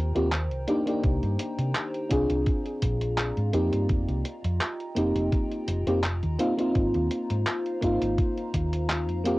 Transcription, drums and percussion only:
0.16 closed hi-hat
0.32 clap, closed hi-hat
0.51 closed hi-hat
0.68 closed hi-hat
0.87 closed hi-hat
1.04 kick, closed hi-hat
1.23 closed hi-hat
1.39 closed hi-hat
1.59 closed hi-hat
1.75 clap, closed hi-hat
1.94 closed hi-hat
2.11 kick, closed hi-hat
2.30 closed hi-hat
2.46 kick, closed hi-hat
2.66 closed hi-hat
2.82 kick, closed hi-hat
3.01 closed hi-hat
3.18 clap, closed hi-hat
3.37 closed hi-hat
3.53 closed hi-hat
3.73 closed hi-hat
3.89 kick, closed hi-hat
4.09 closed hi-hat
4.25 closed hi-hat
4.44 closed hi-hat
4.61 clap, closed hi-hat
4.80 closed hi-hat
4.97 closed hi-hat
5.16 closed hi-hat
5.32 kick, closed hi-hat
5.52 closed hi-hat
5.68 closed hi-hat
5.87 closed hi-hat
6.03 clap, closed hi-hat
6.23 closed hi-hat
6.39 closed hi-hat
6.59 closed hi-hat
6.75 kick, closed hi-hat
6.94 closed hi-hat
7.11 closed hi-hat
7.30 closed hi-hat
7.47 clap, closed hi-hat
7.66 closed hi-hat
7.82 kick, closed hi-hat
8.02 closed hi-hat
8.18 kick, closed hi-hat
8.37 closed hi-hat
8.54 kick, closed hi-hat
8.73 closed hi-hat
8.90 clap, closed hi-hat
9.09 closed hi-hat
9.25 closed hi-hat

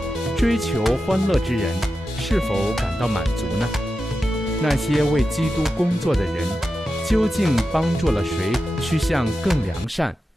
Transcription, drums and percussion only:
0.02 closed hi-hat
0.15 open hi-hat
0.26 closed hi-hat, high tom
0.39 kick, closed hi-hat
0.51 closed hi-hat
0.62 open hi-hat
0.75 closed hi-hat
0.86 kick, clap, closed hi-hat
0.98 closed hi-hat
1.10 open hi-hat, high tom
1.23 closed hi-hat
1.34 kick, closed hi-hat
1.47 closed hi-hat
1.58 open hi-hat
1.71 open hi-hat
1.82 kick, clap, closed hi-hat
1.95 closed hi-hat
2.07 open hi-hat
2.18 closed hi-hat, high tom
2.31 kick, closed hi-hat
2.43 closed hi-hat
2.54 open hi-hat
2.67 closed hi-hat
2.78 kick, clap, closed hi-hat
2.91 closed hi-hat
3.02 open hi-hat, high tom
3.15 closed hi-hat
3.26 kick, closed hi-hat
3.38 closed hi-hat
3.50 open hi-hat
3.61 clap, open hi-hat
3.75 kick, clap
3.87 closed hi-hat
3.99 open hi-hat
4.11 closed hi-hat, high tom
4.22 kick, closed hi-hat
4.34 closed hi-hat
4.46 open hi-hat
4.59 closed hi-hat
4.70 kick, clap, closed hi-hat
4.82 closed hi-hat
4.94 clap, open hi-hat, high tom
5.06 closed hi-hat
5.19 kick, closed hi-hat
5.31 closed hi-hat
5.42 open hi-hat
5.54 open hi-hat
5.66 kick, clap
5.78 closed hi-hat
5.91 open hi-hat
6.02 closed hi-hat, high tom
6.14 kick, closed hi-hat
6.27 closed hi-hat
6.39 open hi-hat
6.50 closed hi-hat
6.62 kick, clap, closed hi-hat
6.74 closed hi-hat
6.86 open hi-hat, high tom
6.98 closed hi-hat
7.10 kick, closed hi-hat
7.23 closed hi-hat
7.34 open hi-hat
7.46 clap, open hi-hat
7.58 kick, clap
7.71 closed hi-hat
7.82 open hi-hat
7.95 closed hi-hat, high tom
8.07 kick, closed hi-hat
8.18 closed hi-hat
8.31 open hi-hat
8.42 closed hi-hat
8.55 kick, clap, closed hi-hat
8.66 closed hi-hat
8.78 open hi-hat, high tom
8.90 closed hi-hat
9.02 kick, closed hi-hat
9.15 closed hi-hat
9.26 open hi-hat
9.38 open hi-hat
9.50 kick, clap, closed hi-hat
9.63 closed hi-hat
9.74 open hi-hat

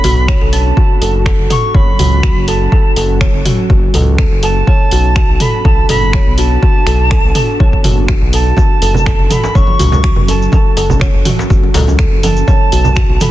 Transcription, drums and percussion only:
0.04 mid tom, open hi-hat
0.28 finger snap, kick
0.53 open hi-hat
0.77 kick
1.02 open hi-hat
1.26 finger snap, kick
1.50 mid tom, open hi-hat
1.75 kick
1.99 mid tom, open hi-hat
2.23 finger snap, kick
2.48 open hi-hat
2.72 kick
2.96 open hi-hat
3.21 finger snap, kick
3.46 mid tom, open hi-hat
3.70 kick
3.94 mid tom, open hi-hat
4.18 finger snap, kick
4.43 open hi-hat
4.67 kick
4.91 open hi-hat
5.16 finger snap, kick
5.40 mid tom, open hi-hat
5.65 kick
5.89 mid tom, open hi-hat
6.13 finger snap, kick
6.38 open hi-hat
6.63 kick
6.87 finger snap, open hi-hat
7.11 finger snap, kick
7.35 mid tom, open hi-hat
7.60 kick
7.73 kick
7.84 mid tom, open hi-hat
8.08 finger snap, kick
8.33 open hi-hat
8.57 kick, muted conga, high conga, djembe tone, shaker
8.82 open hi-hat, muted conga, shaker
8.94 low conga, shaker
9.06 finger snap, kick, low conga, shaker
9.19 muted conga
9.30 mid tom, open hi-hat, high conga, shaker
9.44 muted conga, djembe slap, shaker
9.55 kick, djembe bass, shaker
9.67 muted conga, high conga
9.79 mid tom, open hi-hat, djembe tone, shaker
9.92 djembe slap, low conga, shaker
10.03 finger snap, kick, muted conga, high conga, shaker
10.16 low conga
10.27 open hi-hat, muted conga, djembe tone, shaker
10.42 shaker
10.52 kick, muted conga, high conga, djembe tone, shaker
10.77 open hi-hat, muted conga, shaker
10.90 low conga, djembe bass, shaker
11.00 finger snap, kick, low conga, shaker
11.14 muted conga
11.25 mid tom, open hi-hat, high conga, shaker
11.38 muted conga, djembe slap, shaker
11.50 kick, djembe bass, shaker
11.63 muted conga, djembe tone
11.74 mid tom, open hi-hat, djembe slap, shaker
11.87 high conga, djembe tone, shaker
11.99 finger snap, kick, muted conga, shaker
12.23 open hi-hat, muted conga, high conga, djembe tone, shaker
12.36 shaker
12.47 kick, muted conga, high conga, djembe tone, shaker
12.72 open hi-hat, muted conga, shaker
12.85 low conga, shaker
12.96 finger snap, kick, low conga, shaker
13.09 muted conga
13.21 mid tom, open hi-hat, high conga, shaker

